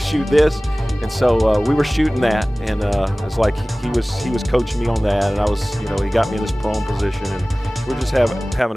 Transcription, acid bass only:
0.02 G2
0.13 G3
0.39 A#2
0.53 G2
0.78 A#2
0.89 G2
1.04 G2
1.15 G2
1.29 G2
1.40 G2
1.54 G2
1.66 A#2
1.80 D3
1.91 G2
2.05 G2
2.16 G3
2.42 A#2
2.56 G2
2.82 G2
2.93 C3
3.07 G2
3.18 G2
3.32 A#2
3.43 G2
3.58 G2
3.69 A#2
3.83 D3
3.94 G2
4.09 G2
4.20 G3
4.45 A#2
4.60 G2
4.85 A#2
4.96 G2
5.10 G2
5.22 G2
5.36 G2
5.47 G2
5.61 G2
5.72 A#2
5.87 D3
5.98 G2
6.12 G2
6.23 G3
6.49 A#2
6.63 G2
6.88 A#2
6.99 G2
7.14 G2
7.25 G2
7.39 G2
7.50 G2
7.65 G2
7.76 A#2
7.90 D3
8.01 G2
8.16 G2
8.27 G3
8.52 A#2

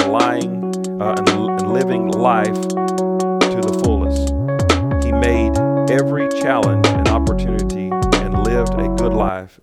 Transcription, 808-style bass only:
3.84 C#2
4.38 C#3
4.59 E2
4.81 C#3
4.91 C#2
5.56 C#3
6.63 G#2
6.95 C#2
7.06 C#2
7.27 F#1
7.59 G#1
8.02 E1
8.34 F#1

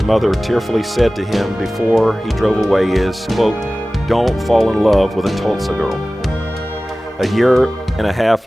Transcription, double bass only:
0.01 E1
0.34 F1
1.32 A#1
1.64 G#1
1.97 A1
2.30 A#1
3.28 A#1
3.62 C#2
3.94 D2
4.28 D#2
5.26 G1
5.59 C#2
5.91 D2
6.24 D#2
7.23 G2
7.56 D#2
7.88 E2

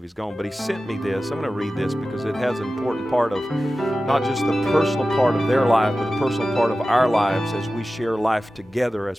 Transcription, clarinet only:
0.30 G4
0.60 G4
0.91 G4
1.21 G4
1.52 G4
1.81 G4
2.12 G4
2.43 G4
2.73 G4
3.04 G4
3.34 G4
3.79 G4
4.09 G4
4.40 G4
4.69 G4
5.00 G4
5.29 G4
5.60 G4
5.91 G4
6.21 G4
6.52 G4
6.82 G4

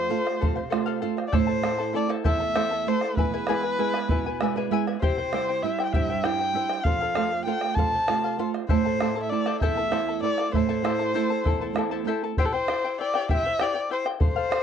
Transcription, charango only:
0.10 A4 C5 F5
0.25 C5 F5
0.41 A4 C5 F5
0.55 C5 F5
0.70 A4 C5 F5
0.86 A4 C5 F5
1.02 A4 C5 F5
1.17 C5 F5
1.32 E4 A4 C5 E5 A5
1.47 E4 A4 A5
1.63 E4 A4 E5 A5
1.78 E4 A4 A5
1.93 E4 A4 E5 A5
2.09 E4 A4 C5 E5 A5
2.24 E4 A4 C5 E5 A5
2.40 E4 A4 A5
2.55 E4 A4 C5 E5 A5
2.71 E4 A4 A5
2.87 E4 A4 E5 A5
3.02 E4 A4 A5
3.17 E4 B4 E5 G#5
3.34 E4 G#4 B4 E5 G#5
3.48 E4 G#4 B4 E5 G#5
3.63 E4 B4 G#5
3.79 E4 G#4 B4 E5 G#5
3.94 E4 B4 G#5
4.10 E4 B4 E5 G#5
4.26 E4 B4 G#5
4.41 E4 B4 E5 G#5
4.57 E4 G#4 B4 E5 G#5
4.72 E4 G#4 B4 E5 G#5
4.87 E4 B4 G#5
5.02 E4 G4 C5 E5 G5
5.18 E4 C5 G5
5.33 E4 C5 E5 G5
5.49 E4 C5 G5
5.65 E4 C5 E5 G5
5.80 E4 G4 C5 E5 G5
5.94 E4 G4 C5 E5 G5
6.10 E4 C5 G5
6.24 E4 G4 C5 E5 G5
6.40 E4 C5 G5
6.55 E4 C5 E5 G5
6.69 E4 C5 G5
6.85 A4 C5 F5
7.01 A4 C5 F5
7.16 A4 C5 F5
7.31 C5 F5
7.47 A4 C5 F5
7.63 C5 F5
7.78 A4 C5 F5
7.93 C5 F5
8.08 A4 C5 F5
8.24 A4 C5 F5
8.39 A4 C5 F5
8.54 C5 F5
8.69 E4 A4 C5 E5 A5
8.85 E4 A4 A5
9.00 E4 A4 E5 A5
9.16 E4 A4 A5
9.32 E4 A4 E5 A5
9.46 E4 A4 C5 E5 A5
9.62 E4 A4 C5 E5 A5
9.77 E4 A4 A5
9.92 E4 A4 C5 E5 A5
10.09 E4 A4 A5
10.24 E4 A4 E5 A5
10.39 E4 A4 A5
10.55 E4 A4 E5 A5
10.69 E4 A4 C5 E5 A5
10.84 E4 A4 C5 E5 A5
10.99 E4 A4 A5
11.15 E4 A4 C5 E5 A5
11.30 E4 A4 A5
11.45 E4 A4 E5 A5
11.61 E4 A4 A5
11.76 E4 A4 E5 A5
11.91 E4 A4 C5 E5 A5
12.07 E4 A4 C5 E5 A5
12.24 E4 A4 A5
12.38 E4 G4 C5 E5 G5
12.54 E4 C5 G5
12.68 E4 C5 E5 G5
12.85 E4 C5 G5
13.00 E4 C5 E5 G5
13.15 E4 G4 C5 E5 G5
13.30 E4 G4 C5 E5 G5
13.45 E4 C5 G5
13.60 E4 G4 C5 E5 G5
13.75 E4 C5 G5
13.90 E4 C5 E5 G5
14.06 E4 C5 G5
14.20 A4 C5 F5
14.36 A4 C5 F5
14.50 A4 C5 F5

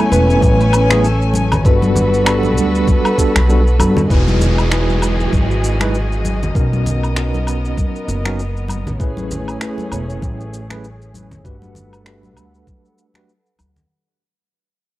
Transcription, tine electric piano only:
Already playing: A3 B3 C#4 E4 G#5
0.89 A3 B3 C#4 E4 G#4
1.64 G3 B3 D4 F#4 A4
2.25 G3 B3 D4 F#4 A4
3.17 G3 B3 D4 F#4 A4
3.48 G3 B3 D4 F#4 A4
3.79 G3 B3 D4 F#4 A4
4.09 G#3 D#4 E4 F#4 B4
4.70 G#3 D#4 E4 F#4 B4
5.80 G#3 D#4 E4 F#4 B4
6.54 B3 C#4 D#4 F#4 A#4
7.15 B3 C#4 D#4 F#4 A#4
8.25 B3 C#4 D#4 F#4 A#4
8.99 A3 C#4 E4 G#4 B4
9.60 A3 C#4 E4 G#4 B4
10.69 A3 C#4 E4 G#4 B4
11.44 A3 D4 F#4 G4 B4
12.04 A3 D4 F#4 G4 B4
13.15 A3 D4 F#4 G4 B4

